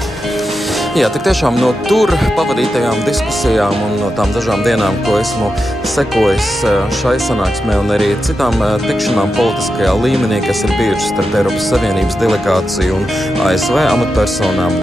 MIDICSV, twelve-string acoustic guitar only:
0, 0, Header, 1, 2, 480
1, 0, Start_track
1, 0, Key_signature, -4, "minor"
1, 0, Tempo, 535714
1, 1880, Time_signature, 4, 2, 24, 8
1, 13278, End_track
2, 0, Start_track
2, 0, Title_t, "Twelve-string acoustic guitar"
2, 0, Program_c, 0, 25
2, 0, Note_on_c, 0, 51, 68
2, 0, Note_on_c, 0, 60, 52
2, 0, Note_on_c, 0, 68, 60
2, 199, Note_on_c, 0, 56, 58
2, 433, Note_off_c, 0, 60, 0
2, 436, Note_on_c, 0, 60, 54
2, 664, Note_off_c, 0, 56, 0
2, 675, Note_on_c, 0, 56, 55
2, 919, Note_off_c, 0, 60, 0
2, 923, Note_on_c, 0, 60, 55
2, 1154, Note_off_c, 0, 68, 0
2, 1165, Note_on_c, 0, 68, 53
2, 1388, Note_off_c, 0, 56, 0
2, 1398, Note_on_c, 0, 56, 60
2, 1641, Note_off_c, 0, 60, 0
2, 1645, Note_on_c, 0, 60, 53
2, 1876, Note_off_c, 0, 68, 0
2, 1879, Note_off_c, 0, 51, 0
2, 1883, Note_on_c, 0, 51, 73
2, 1887, Note_on_c, 0, 68, 60
2, 2115, Note_off_c, 0, 56, 0
2, 2126, Note_on_c, 0, 56, 60
2, 2363, Note_off_c, 0, 60, 0
2, 2366, Note_on_c, 0, 60, 53
2, 2594, Note_off_c, 0, 56, 0
2, 2604, Note_on_c, 0, 56, 58
2, 2835, Note_off_c, 0, 60, 0
2, 2838, Note_on_c, 0, 60, 57
2, 3069, Note_off_c, 0, 68, 0
2, 3080, Note_on_c, 0, 68, 60
2, 3310, Note_off_c, 0, 56, 0
2, 3321, Note_on_c, 0, 56, 57
2, 3555, Note_off_c, 0, 60, 0
2, 3559, Note_on_c, 0, 60, 54
2, 3791, Note_off_c, 0, 51, 0
2, 3795, Note_on_c, 0, 51, 76
2, 3799, Note_off_c, 0, 68, 0
2, 3802, Note_on_c, 0, 67, 59
2, 3848, Note_off_c, 0, 56, 0
2, 4040, Note_on_c, 0, 58, 61
2, 4067, Note_off_c, 0, 60, 0
2, 4274, Note_on_c, 0, 60, 59
2, 4503, Note_off_c, 0, 58, 0
2, 4514, Note_on_c, 0, 58, 51
2, 4753, Note_off_c, 0, 60, 0
2, 4757, Note_on_c, 0, 60, 56
2, 4987, Note_off_c, 0, 67, 0
2, 4998, Note_on_c, 0, 67, 61
2, 5223, Note_off_c, 0, 58, 0
2, 5234, Note_on_c, 0, 58, 56
2, 5472, Note_off_c, 0, 60, 0
2, 5476, Note_on_c, 0, 60, 55
2, 5710, Note_off_c, 0, 67, 0
2, 5714, Note_off_c, 0, 51, 0
2, 5717, Note_on_c, 0, 51, 71
2, 5721, Note_on_c, 0, 67, 59
2, 5947, Note_off_c, 0, 58, 0
2, 5958, Note_on_c, 0, 58, 56
2, 6193, Note_off_c, 0, 60, 0
2, 6196, Note_on_c, 0, 60, 58
2, 6427, Note_off_c, 0, 58, 0
2, 6438, Note_on_c, 0, 58, 48
2, 6672, Note_off_c, 0, 60, 0
2, 6675, Note_on_c, 0, 60, 60
2, 6907, Note_off_c, 0, 67, 0
2, 6918, Note_on_c, 0, 67, 55
2, 7143, Note_off_c, 0, 58, 0
2, 7154, Note_on_c, 0, 58, 53
2, 7393, Note_off_c, 0, 60, 0
2, 7396, Note_on_c, 0, 60, 58
2, 7629, Note_off_c, 0, 51, 0
2, 7633, Note_on_c, 0, 51, 72
2, 7634, Note_off_c, 0, 67, 0
2, 7638, Note_on_c, 0, 68, 58
2, 7685, Note_off_c, 0, 58, 0
2, 7874, Note_on_c, 0, 56, 62
2, 8111, Note_off_c, 0, 60, 0
2, 8115, Note_on_c, 0, 60, 50
2, 8347, Note_off_c, 0, 56, 0
2, 8358, Note_on_c, 0, 56, 52
2, 8593, Note_off_c, 0, 60, 0
2, 8596, Note_on_c, 0, 60, 54
2, 8827, Note_off_c, 0, 68, 0
2, 8838, Note_on_c, 0, 68, 58
2, 9069, Note_off_c, 0, 56, 0
2, 9080, Note_on_c, 0, 56, 56
2, 9312, Note_off_c, 0, 60, 0
2, 9316, Note_on_c, 0, 60, 54
2, 9556, Note_off_c, 0, 68, 0
2, 9558, Note_off_c, 0, 51, 0
2, 9561, Note_on_c, 0, 51, 71
2, 9566, Note_on_c, 0, 68, 62
2, 9790, Note_off_c, 0, 56, 0
2, 9800, Note_on_c, 0, 56, 57
2, 10039, Note_off_c, 0, 60, 0
2, 10042, Note_on_c, 0, 60, 54
2, 10273, Note_off_c, 0, 56, 0
2, 10284, Note_on_c, 0, 56, 56
2, 10519, Note_off_c, 0, 60, 0
2, 10523, Note_on_c, 0, 60, 56
2, 10756, Note_off_c, 0, 68, 0
2, 10767, Note_on_c, 0, 68, 61
2, 10996, Note_off_c, 0, 56, 0
2, 11006, Note_on_c, 0, 56, 60
2, 11237, Note_off_c, 0, 60, 0
2, 11240, Note_on_c, 0, 60, 51
2, 11476, Note_off_c, 0, 51, 0
2, 11480, Note_on_c, 0, 51, 75
2, 11481, Note_off_c, 0, 68, 0
2, 11484, Note_on_c, 0, 67, 58
2, 11531, Note_off_c, 0, 56, 0
2, 11720, Note_on_c, 0, 58, 62
2, 11747, Note_off_c, 0, 60, 0
2, 11960, Note_on_c, 0, 60, 59
2, 12190, Note_off_c, 0, 58, 0
2, 12200, Note_on_c, 0, 58, 52
2, 12439, Note_off_c, 0, 60, 0
2, 12442, Note_on_c, 0, 60, 66
2, 12669, Note_off_c, 0, 67, 0
2, 12680, Note_on_c, 0, 67, 61
2, 12912, Note_off_c, 0, 58, 0
2, 12922, Note_on_c, 0, 58, 57
2, 13165, Note_off_c, 0, 60, 0
2, 13168, Note_on_c, 0, 60, 60
2, 13278, Note_off_c, 0, 51, 0
2, 13278, Note_off_c, 0, 58, 0
2, 13278, Note_off_c, 0, 60, 0
2, 13278, Note_off_c, 0, 67, 0
2, 13278, End_track
0, 0, End_of_file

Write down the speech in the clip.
Jā, tik tiešām no tur pavadītajām diskusijām un no tām dažām dienām, ko esmu sekojis eh, šai sanāksmē un arī citām eh, tikšanām politiskajā līmenī, kas ir bijušas starp Eiropas Savienības delegāciju un ASV amatpersonām.